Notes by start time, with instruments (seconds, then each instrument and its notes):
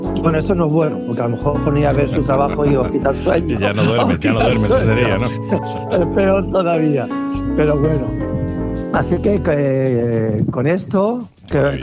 0.04 fingered electric bass F#1, reed electric piano F#3 C#4 E4
0.08 reed electric piano G#4 A4
0.82 felt piano B3
1.42 fingered electric bass F#1
1.52 fingered electric bass B1, reed electric piano B2 B3 C#4, felt piano C#4
1.57 reed electric piano D#4 A4
1.89 reed electric piano B2 C#3 A3, felt piano C4
1.93 reed electric piano D#4 B4
2.16 fingered electric bass A1
2.26 fingered electric bass F1, reed electric piano F3 C4 D#4, felt piano A3
2.30 reed electric piano G4 A4
2.63 fingered electric bass A1, reed electric piano F3 C4 D#4
2.67 felt piano G#3, reed electric piano G4 A4
3.00 fingered electric bass E1, reed electric piano E3 B3 D4
3.04 reed electric piano F#4 G#4
4.37 fingered electric bass G#1
4.48 fingered electric bass A1, reed electric piano A2 A3 C#4
4.52 reed electric piano G#4 B4
4.85 reed electric piano A2 A3 C#4
4.90 reed electric piano G#4 B4
5.11 fingered electric bass A1
5.25 reed electric piano B5
5.49 reed electric piano C#5 A5
5.62 reed electric piano A4 F#5
5.87 reed electric piano G#4 E5
5.97 fingered electric bass F#1, reed electric piano F#3 C#4 E4
6.01 reed electric piano G#4 A4
6.74 felt piano B3
7.10 felt piano C#4
7.34 fingered electric bass F#1
7.44 fingered electric bass B1, reed electric piano B2 B3 C#4
7.49 reed electric piano D#4 A4
7.81 reed electric piano B2 B3 C#4, felt piano D#4
7.86 reed electric piano D#4 G#4
8.08 fingered electric bass A1
8.18 fingered electric bass F1, reed electric piano F3 C4 D#4, felt piano C4
8.23 reed electric piano G4 A4
8.55 fingered electric bass A1, reed electric piano F3 C4 D#4
8.60 reed electric piano G4 A4
8.92 fingered electric bass E1, reed electric piano E3 B3 D4, felt piano B3
8.97 reed electric piano F#4 G#4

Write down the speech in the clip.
bueno, eso no es bueno, porque a lo mejor os ponéis a ver su trabajo y os quita el sueño. Y ya no duermes, ya no duermes ese día, ¿no? Es peor todavía. Pero bueno. Así que, que, con esto que he Maravilla.